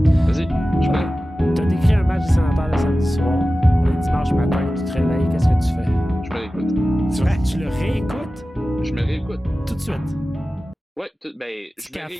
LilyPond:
<<
  \new Staff \with { instrumentName = "Soft synth lead" } { \time 4/4 \key e \major \tempo 4 = 67 e''8 fis''4 gis''8 fis''8 gis''4 fis''8~ | fis''4 e''4 fis''4 r4 | r8 b'4. cis''4. e''8 | }
  \new Staff \with { instrumentName = "Clean electric guitar" } { \time 4/4 \key e \major r8 <cis' e' fis' gis'>16 r8. <cis' e' fis' gis'>16 r8. <cis' e' fis' gis'>16 r8. <cis' e' fis' b'>16 r16 | r8 <cis' e' fis' gis'>16 r8. <cis' e' fis' gis'>16 r8. <cis' e' fis' gis'>16 r8. <cis' dis' gis' a'>8~ | <cis' dis' gis' a'>8 <cis' dis' gis' a'>16 r8. <cis' dis' gis' a'>16 r8. <cis' dis' gis' b'>16 r8. <cis' dis' gis' a'>16 r16 | }
  \new Staff \with { instrumentName = "FM electric piano" } { \time 4/4 \key e \major r8. <fis b cis' e' gis'>16 r8 <fis b cis' e' gis'>16 r4 r16 <fis b cis' e' gis'>4~ | <fis b cis' e' gis'>8. <fis b cis' e' gis'>8. <fis b cis' e' gis'>16 r8. <fis b cis' e' gis'>16 r8 <fis a cis' dis'>8.~ | <fis a cis' dis'>8. <fis a cis' dis' gis'>16 r8 <fis a cis' dis' gis'>16 r4 r16 <dis fis a cis' gis''>4 | }
  \new Staff \with { instrumentName = "Fretless electric bass" } { \clef bass \time 4/4 \key e \major e,8 e,,16 cis,16 r8 e,16 e,8. e,,4~ e,,16 r16 | e,8 e,,16 cis,16 r8 e,16 e,8. r4 b,,8 | b,,8 fis,,16 a,,16 r8 b,,16 b,,8. fis,,4~ fis,,16 r16 | }
  \new DrumStaff \with { instrumentName = "Drums" } \drummode { \time 4/4 <cgho hh bd>16 <cgho hh>16 hh16 <cgho hh>16 <hc cgho hh>16 <cgho hh>16 hh16 <cgho hh>16 <cgho hh bd>16 cgho16 <hh bd>16 <cgho hh>16 <hc cgho hh>16 cgho16 hh16 <cgho hh>16 | <cgho hh bd>16 <hc cgho hh>16 hh16 <cgho hh>16 <hc cgho hh>16 <cgho hh>16 hh16 <cgho hh>16 <cgho hh bd>16 cgho16 <hh bd>16 <cgho hh>16 <hc cgho hh>16 cgho16 hh16 <cgho hh>16 | <cgho hh bd>16 <cgho hh>16 hh16 <cgho hh>16 <hc cgho hh>16 <cgho hh>16 hh16 <cgho hh>16 <cgho hh bd>16 cgho16 <hh bd>16 <cgho hh>16 <hc cgho hh>16 cgho16 hh16 <cgho hh>16 | }
>>